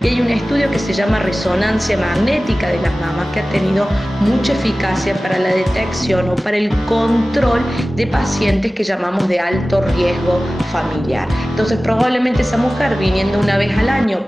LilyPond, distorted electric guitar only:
\new Staff \with { instrumentName = "Distorted electric guitar" } { \clef bass \time 4/4 \key a \major \tempo 4 = 85 <a, e a cis' e'>8 <a, e a cis' e'>8 <a, e a cis' e'>8 <a, e a cis' e'>8 <e gis b e'>8 <e gis b e'>8 <e gis b e'>8 <e gis b e'>8 | <d a d' fis'>8 <d a d' fis'>8 <d a d' fis'>8 <c e g c' e'>8 <c e g c' e'>8 <c e g c' e'>8 <c e g c' e'>8 <c e g c' e'>8 | <e, b, e>8 <e, b,>8 r8 <d a d'>4 <e, b, e>8 <e, b,>8 <g, d g>8 | r4. <e, b,>8 <e, b, e>4 <a, e a>8 <e, b,>8 |
<e, b, e>8 <e, b,>8 r8 <d a d'>4 <e, b, e>8 <e, b,>8 <g, d g>8 | }